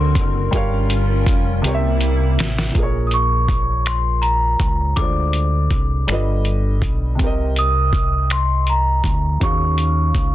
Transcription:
Already playing: D2 D3 C4 D4 F#4 A#4 C5 F#5 C6
0.15 F#1, kick, closed hi-hat
0.51 G1 G3 C#4 F4 G4 A#4, kick, closed hi-hat
0.55 C#5 F5
0.90 closed hi-hat
1.26 F1, kick, closed hi-hat
1.62 C2 C3 G3 A#3 C4 E4 G4, closed hi-hat
1.66 A#4 C#5
1.75 E5
2.01 closed hi-hat
2.38 A1, snare, closed hi-hat
2.59 snare
2.71 A#1 A#2 A#3, kick, closed hi-hat
2.77 G#4 A#4
2.83 C#5
3.07 D#6
3.11 C#6, closed hi-hat
3.48 kick, closed hi-hat
3.86 C6, finger snap, closed hi-hat
4.22 A#5, closed hi-hat
4.60 C#2, kick, closed hi-hat
4.96 D2 D3 G#3 F4 D6, kick, closed hi-hat
5.00 C5 D5
5.33 closed hi-hat
5.71 C2, kick, closed hi-hat
6.07 G1 D3 G3 F4, finger snap, closed hi-hat
6.12 B4 D#5
6.45 closed hi-hat
6.82 B1, kick, closed hi-hat
7.15 C3 C4
7.19 C2 G4, kick, closed hi-hat
7.24 A#4 D#5
7.56 D#6, closed hi-hat
7.93 kick, closed hi-hat
8.30 C6, finger snap, closed hi-hat
8.67 A#5, closed hi-hat
9.04 D2, kick, closed hi-hat
9.40 D#2 D#3 C#4 F#4 G#4 C#6, kick, closed hi-hat
9.46 F5
9.78 closed hi-hat
10.15 C#2, kick, closed hi-hat

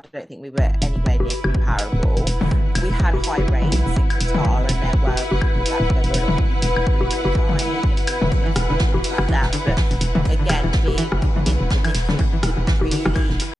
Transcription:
0.58 E4, kick
0.82 E1, open hi-hat
0.96 E1
1.01 B4
1.06 kick
1.20 E1, low bongo
1.30 open hi-hat
1.44 F#1, low bongo, high woodblock
1.54 kick
1.68 E1
1.77 F#5, open hi-hat
1.92 D1
2.03 kick
2.17 E1, open hi-hat
2.27 E1, open hi-hat
2.41 E1, mid tom
2.51 kick
2.75 E1, open hi-hat, high woodblock
2.89 E1
3.00 kick
3.14 E1, low bongo
3.24 open hi-hat
3.38 F#1, low bongo
3.48 kick
3.62 mid tom
3.72 B1, open hi-hat
3.86 E1
3.96 kick
4.10 open hi-hat, high woodblock
4.21 E1, open hi-hat
4.34 mid tom
4.45 kick
4.69 E1, open hi-hat
4.83 E1
4.93 kick
5.07 E1, low bongo
5.17 open hi-hat
5.31 F#1, low bongo
5.41 kick, high woodblock
5.55 E1
5.66 open hi-hat
5.80 D1
5.90 kick
6.04 E1, open hi-hat
6.14 E1, open hi-hat
6.28 E1, mid tom
6.38 kick
6.62 E1, open hi-hat
6.76 E1, high woodblock
6.87 kick
7.00 E1, low bongo
7.11 open hi-hat
7.25 F#1, low bongo
7.35 kick
7.49 mid tom
7.59 open hi-hat
7.83 kick
7.97 open hi-hat
8.07 open hi-hat, high woodblock
8.22 E1, mid tom
8.32 kick, ride
8.46 E3
8.56 E1, cross-stick, open hi-hat, ride
8.70 E1 D3
8.79 E3, kick, snare, ride
8.94 E1 E3, low bongo
9.04 open hi-hat
9.18 F#1, cross-stick, ride, low bongo, high woodblock
9.29 E3, kick, ride
9.42 E1, snare
9.52 D3, open hi-hat, ride
9.67 D1 E3
9.77 E3, kick, snare, ride
9.91 E1, open hi-hat
10.01 E1, open hi-hat, ride
10.15 E1 E3, mid tom
10.25 kick, ride
10.39 D3
10.49 E1 E3, cross-stick, open hi-hat, ride, high woodblock
10.64 E1 E3
10.73 kick, snare, ride
10.88 E1, low bongo
10.98 E3, open hi-hat, ride
11.12 F#1, cross-stick, low bongo
11.22 D3, kick, ride
11.36 E3, mid tom, ride
11.46 B1 E3, open hi-hat, ride
11.60 E1
11.70 kick, snare, ride
11.84 E3, open hi-hat, high woodblock
11.94 E1, snare, open hi-hat, ride
12.09 D3, snare, mid tom
12.19 E3, kick, ride
12.33 E3
12.43 E1, cross-stick, open hi-hat, ride
12.57 E1
12.67 E3, kick, snare, ride
12.81 E1, low bongo
12.91 D3, open hi-hat
13.05 F#1 E3, cross-stick, ride, low bongo
13.16 E3, kick, ride, high woodblock
13.30 E1, snare
13.40 open hi-hat, ride

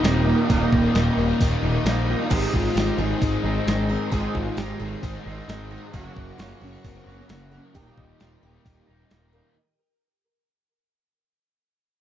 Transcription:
Already playing: D#2 A#2 D#3 A#4 D#5 G5 D#6
0.04 D#1 D#3 G3 A#3 C4 D#4, snare, open hi-hat
0.27 D#3 G3 A#3 D#4
0.49 D#1 D#2 A#2 D#3 G3 A#3 D#4, kick, open hi-hat
0.73 D#1, kick
0.95 D#1 D#3 G3 A#3 D#4, snare, open hi-hat
1.17 D#1 D#3 G3 A#3 D#4
1.40 D#1 D#2 A#2 D#3, kick, open hi-hat
1.63 D#1 D#3 G3 A#3 D#4
1.85 A#1 D#3 G3 A#3 D#4, snare, open hi-hat
2.09 D#3 G3 A#3 D#4 F4
2.30 G#1 G#2 D#3 G#3 C4 D#4 G4 G#4 C5 G#5, kick, crash
2.54 G#1 F4, kick
2.75 G#1 D#3 G#3 C4 D#4 G4, snare, open hi-hat
2.98 G#1 G#3 C4 D#4 G#4
3.21 G#1 G#2 D#3 G#3, kick, open hi-hat
3.44 G#1 G#3 C4 D#4
3.67 G#1 D#3 G#3 C4 D4 D#4, snare, open hi-hat
3.89 G#3 C4 D#4 A#4
4.11 G#1 G#2 D#3 G#3 C4 D#4 F4 G#4, kick, open hi-hat
4.35 G#1, kick
4.57 G#1 D#3 G#3 C4 D#4 G4, snare, open hi-hat
4.80 G#1 G#3 C4 D#4 G#4
5.03 G#1 G#2 D#3 G#3, kick, open hi-hat
5.25 G#1 G#3 C4 D#4
5.48 G#1 D#3 G#3 C4 D#4, snare, open hi-hat
5.71 G#3 C4 D#4 A#4
5.93 F#1 F#2 C#3 F#3 A#3 C#4 F#4 A#4 C#5 F#5 C#6, kick, open hi-hat
6.16 F#1, kick
6.38 F#1 F#3 A#3 C#4 F4 F#4, snare, open hi-hat
6.61 F#1 F#3 A#3 C#4 F#4
6.85 F#1 F#2 C#3 F#3 C4, kick, open hi-hat
7.07 F#1 F#3 A#3 C#4 F#4
7.11 A#3
7.29 F#1 F#3 A#3 C#4 F#4, snare, open hi-hat
7.51 A#3 C#4 F#4 A#4
7.55 F#3 C#4
7.74 D#1 D#2 A#2 D#3 G3 A#3 D#4 G4 A#4 D#5 G5 D#6, kick, open hi-hat
7.80 D#4
7.98 D#1, kick
8.20 D#1 D#3 G3 A#3 D#4 F4, snare, open hi-hat
8.43 D#1 D#3 G3 A#3 D#4 G4
8.65 D#1 D#2 A#2 D#3, kick, open hi-hat
8.88 D#1 D#3 G3 A#3 D#4
9.11 D#1 D#3 G3 A#3 D#4, snare, open hi-hat
9.33 D#3 G3 A#3 D#4 A#4

